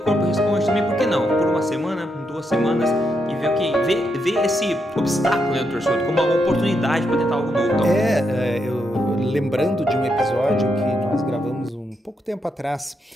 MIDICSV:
0, 0, Header, 1, 2, 480
1, 0, Start_track
1, 0, Key_signature, -4, "major"
1, 0, Tempo, 613497
1, 1244, Time_signature, 4, 2, 24, 8
1, 9142, End_track
2, 0, Start_track
2, 0, Title_t, "Grand piano"
2, 0, Program_c, 0, 0
2, 0, Control_c, 0, 64, 127
2, 0, Note_on_c, 0, 63, 70
2, 0, Note_on_c, 0, 72, 90
2, 44, Note_on_c, 0, 44, 45
2, 50, Note_on_c, 0, 75, 74
2, 51, Note_on_c, 0, 51, 46
2, 51, Note_on_c, 0, 60, 51
2, 56, Note_on_c, 0, 67, 58
2, 274, Note_off_c, 0, 67, 0
2, 278, Note_off_c, 0, 75, 0
2, 289, Note_on_c, 0, 75, 81
2, 299, Note_on_c, 0, 68, 61
2, 515, Note_off_c, 0, 68, 0
2, 532, Note_on_c, 0, 77, 80
2, 534, Note_off_c, 0, 75, 0
2, 539, Note_on_c, 0, 68, 69
2, 700, Note_off_c, 0, 77, 0
2, 704, Note_off_c, 0, 68, 0
2, 710, Note_on_c, 0, 73, 58
2, 764, Note_off_c, 0, 73, 0
2, 777, Note_off_c, 0, 72, 0
2, 777, Note_on_c, 0, 72, 70
2, 782, Note_off_c, 0, 63, 0
2, 782, Note_on_c, 0, 63, 61
2, 997, Note_off_c, 0, 63, 0
2, 1012, Note_on_c, 0, 70, 75
2, 1016, Note_on_c, 0, 63, 65
2, 1017, Note_off_c, 0, 72, 0
2, 1213, Note_off_c, 0, 44, 0
2, 1216, Note_off_c, 0, 51, 0
2, 1216, Note_off_c, 0, 60, 0
2, 1253, Control_c, 0, 64, 0
2, 1396, Control_c, 0, 64, 127
2, 1939, Note_off_c, 0, 63, 0
2, 1959, Note_on_c, 0, 51, 54
2, 1967, Note_on_c, 0, 55, 45
2, 1967, Note_on_c, 0, 73, 73
2, 1972, Note_on_c, 0, 58, 57
2, 1972, Note_on_c, 0, 65, 59
2, 1997, Note_off_c, 0, 70, 0
2, 2192, Note_off_c, 0, 65, 0
2, 2204, Note_on_c, 0, 75, 83
2, 2207, Note_on_c, 0, 67, 66
2, 2213, Note_off_c, 0, 73, 0
2, 2651, Note_off_c, 0, 51, 0
2, 2653, Note_off_c, 0, 75, 0
2, 2655, Note_off_c, 0, 55, 0
2, 2655, Note_off_c, 0, 67, 0
2, 2657, Note_off_c, 0, 58, 0
2, 2691, Note_on_c, 0, 75, 73
2, 2692, Note_on_c, 0, 67, 62
2, 2911, Note_off_c, 0, 75, 0
2, 2912, Note_off_c, 0, 67, 0
2, 2923, Note_on_c, 0, 73, 89
2, 2925, Note_on_c, 0, 65, 64
2, 3175, Control_c, 0, 64, 0
2, 3301, Control_c, 0, 64, 127
2, 3373, Note_off_c, 0, 73, 0
2, 3374, Note_off_c, 0, 65, 0
2, 3408, Note_on_c, 0, 67, 63
2, 3410, Note_on_c, 0, 75, 79
2, 3855, Note_off_c, 0, 67, 0
2, 3856, Note_off_c, 0, 75, 0
2, 3878, Note_on_c, 0, 49, 51
2, 3880, Note_on_c, 0, 53, 47
2, 3888, Note_on_c, 0, 56, 52
2, 4105, Note_on_c, 0, 77, 98
2, 4126, Note_on_c, 0, 68, 73
2, 4201, Note_off_c, 0, 49, 0
2, 4202, Note_off_c, 0, 53, 0
2, 4206, Note_off_c, 0, 56, 0
2, 4574, Note_off_c, 0, 68, 0
2, 4584, Note_on_c, 0, 73, 89
2, 4601, Note_on_c, 0, 65, 65
2, 4610, Note_off_c, 0, 77, 0
2, 4817, Note_off_c, 0, 73, 0
2, 4826, Note_off_c, 0, 65, 0
2, 4828, Note_on_c, 0, 72, 102
2, 4849, Note_on_c, 0, 65, 73
2, 5074, Note_on_c, 0, 46, 50
2, 5077, Note_on_c, 0, 53, 44
2, 5084, Note_on_c, 0, 61, 54
2, 5096, Control_c, 0, 64, 0
2, 5244, Control_c, 0, 64, 127
2, 5536, Note_off_c, 0, 65, 0
2, 5543, Note_on_c, 0, 70, 71
2, 5559, Note_off_c, 0, 61, 0
2, 5571, Note_on_c, 0, 61, 47
2, 5579, Note_off_c, 0, 72, 0
2, 5888, Note_off_c, 0, 70, 0
2, 5903, Note_off_c, 0, 61, 0
2, 5905, Note_on_c, 0, 73, 75
2, 5931, Note_on_c, 0, 65, 57
2, 6008, Note_off_c, 0, 46, 0
2, 6010, Note_off_c, 0, 53, 0
2, 6020, Note_on_c, 0, 72, 68
2, 6036, Note_on_c, 0, 44, 54
2, 6039, Note_off_c, 0, 73, 0
2, 6040, Note_off_c, 0, 65, 0
2, 6040, Note_on_c, 0, 51, 43
2, 6048, Note_on_c, 0, 63, 53
2, 6049, Note_on_c, 0, 60, 51
2, 6055, Control_c, 0, 64, 0
2, 6179, Control_c, 0, 64, 127
2, 6722, Note_off_c, 0, 72, 0
2, 6735, Note_off_c, 0, 63, 0
2, 6970, Note_off_c, 0, 44, 0
2, 6972, Note_off_c, 0, 51, 0
2, 6976, Note_off_c, 0, 60, 0
2, 7000, Note_on_c, 0, 44, 44
2, 7002, Note_on_c, 0, 55, 43
2, 7008, Note_on_c, 0, 60, 48
2, 7015, Control_c, 0, 64, 0
2, 7154, Control_c, 0, 64, 127
2, 7489, Note_on_c, 0, 75, 57
2, 7490, Note_on_c, 0, 67, 47
2, 7691, Note_off_c, 0, 44, 0
2, 7693, Note_off_c, 0, 55, 0
2, 7695, Note_off_c, 0, 60, 0
2, 7711, Note_off_c, 0, 67, 0
2, 7722, Note_on_c, 0, 77, 75
2, 7730, Note_on_c, 0, 68, 52
2, 7735, Note_off_c, 0, 75, 0
2, 7898, Note_on_c, 0, 80, 63
2, 7900, Note_off_c, 0, 68, 0
2, 7914, Note_off_c, 0, 77, 0
2, 7959, Note_off_c, 0, 80, 0
2, 7967, Note_on_c, 0, 79, 88
2, 7978, Note_on_c, 0, 72, 67
2, 8195, Note_off_c, 0, 72, 0
2, 8198, Note_on_c, 0, 75, 67
2, 8207, Note_on_c, 0, 44, 38
2, 8211, Note_on_c, 0, 55, 38
2, 8213, Note_on_c, 0, 60, 49
2, 8214, Note_off_c, 0, 79, 0
2, 8217, Note_on_c, 0, 67, 57
2, 8422, Note_off_c, 0, 44, 0
2, 8425, Note_off_c, 0, 55, 0
2, 8425, Note_off_c, 0, 75, 0
2, 8426, Note_off_c, 0, 60, 0
2, 8435, Note_off_c, 0, 67, 0
2, 8445, Note_on_c, 0, 75, 53
2, 8463, Note_on_c, 0, 67, 47
2, 8694, Control_c, 0, 64, 0
2, 8695, Note_on_c, 0, 51, 45
2, 8700, Note_on_c, 0, 55, 43
2, 8703, Note_on_c, 0, 61, 49
2, 8780, Note_off_c, 0, 75, 0
2, 8790, Note_off_c, 0, 67, 0
2, 8820, Control_c, 0, 64, 127
2, 9142, Note_off_c, 0, 51, 0
2, 9142, Note_off_c, 0, 55, 0
2, 9142, Note_off_c, 0, 61, 0
2, 9142, End_track
0, 0, End_of_file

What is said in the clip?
corpo responde também, por que não? Por uma semana, duas semanas e ver o que ver, ver esse obstáculo, né, do torcedor, como uma oportunidade para tentar algo novo, talvez. É, é, eu lembrando de um episódio que nós gravamos um pouco tempo atrás,